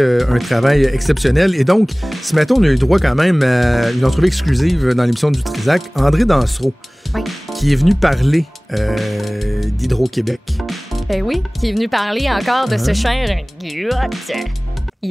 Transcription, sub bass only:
0.20 0.30 A1 loud
0.74 1.26 F1 medium
1.27 1.37 C2 loud
2.55 2.78 G1 medium
2.77 2.97 C2 loud
2.98 3.09 C2 loud
3.63 3.73 E2 loud
4.06 4.50 C2 medium
4.48 4.68 E2 loud
4.70 4.80 D1 loud
5.98 6.21 A1 medium
6.20 6.40 D1 loud
6.41 6.52 D1 loud
7.06 7.16 G1 loud
7.60 8.11 D1 loud
8.13 8.23 A#1 loud
9.41 9.64 F1 medium
9.63 9.82 A#1 loud
9.84 9.95 A#1 loud
10.48 10.59 D2 loud
10.91 11.02 F1 loud
11.13 11.23 F1 loud
11.34 11.44 F1 loud
11.56 11.66 F1 loud
12.84 13.07 C2 medium
13.05 13.25 F1 loud
13.27 13.37 F1 loud
13.91 14.02 A1 loud
14.46 14.90 F1 medium

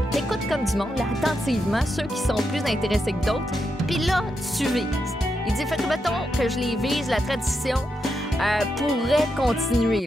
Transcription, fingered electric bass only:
0.00 0.93 B1 loud
0.97 1.19 C2 medium
1.25 1.55 A1 medium
1.54 1.76 F#1 loud
1.81 2.04 G1 loud
2.25 2.35 G1 loud
2.38 2.61 G2 medium
2.66 2.89 G1 medium
2.95 3.17 A1 medium
3.23 3.46 G1 medium
3.51 3.74 F#1 medium
3.79 4.02 F#1 medium
4.08 4.43 G1 loud
4.51 4.64 A1 medium
4.64 4.87 B1 medium
4.92 5.15 B1 medium
5.21 5.44 A1 medium
5.49 5.95 B1 medium
6.06 6.29 F#1 medium
6.34 6.69 G1 loud
6.79 6.89 B1 medium
6.90 7.13 A1 medium
7.19 7.42 B1 medium
7.47 7.70 D2 loud
7.76 8.21 G1 medium
8.32 8.90 E1 medium
9.05 9.15 E1 medium
9.17 9.40 G1 medium
9.46 9.68 B1 medium
9.74 9.97 B1 medium

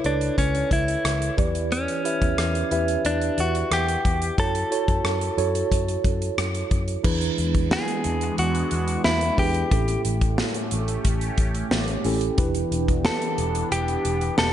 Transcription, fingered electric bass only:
0.05 0.29 C#2 medium
0.38 0.62 C#2 medium
0.71 0.95 C#2 medium
1.05 1.29 C#2 medium
1.38 1.86 E2 medium
2.22 2.34 E2 medium
2.38 2.62 E2 loud
2.71 2.95 E2 medium
3.05 3.29 E2 medium
3.38 3.62 E2 medium
3.71 3.95 E2 medium
4.05 4.29 E2 medium
4.38 4.62 F#2 loud
4.88 5.00 F#2 medium
5.04 5.28 F#2 medium
5.38 5.62 F#2 medium
5.72 5.96 F#2 medium
6.04 6.29 F#2 medium
6.38 6.62 F#2 medium
6.71 6.95 F#2 medium
7.04 7.29 E2 medium
7.38 7.74 E2 medium
8.05 8.29 E2 medium
8.38 8.62 E2 medium
8.72 8.96 E2 medium
9.05 9.29 E2 medium
9.38 9.62 E2 medium
9.71 9.95 A1 loud
10.05 10.41 A1 medium
10.72 10.96 A1 medium
11.05 11.29 A1 loud
11.38 11.62 A1 medium
11.71 11.95 A1 medium
12.05 12.29 A1 medium
12.38 12.62 E1 loud
12.71 13.07 E1 medium
13.38 13.62 E1 medium
13.71 13.95 E1 loud
14.05 14.29 E1 medium
14.38 14.53 E1 medium

